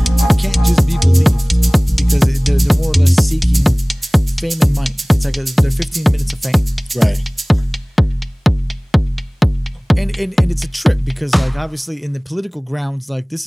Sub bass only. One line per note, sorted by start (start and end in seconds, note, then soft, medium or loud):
0.06 0.24 A#1 medium
0.54 0.72 A#1 medium
1.02 1.20 F2 medium
1.50 1.68 A#1 loud
1.86 1.95 A#1 loud
1.98 2.16 A#1 medium
2.46 2.64 A#1 medium
2.94 3.12 F2 medium
3.42 3.60 A#1 loud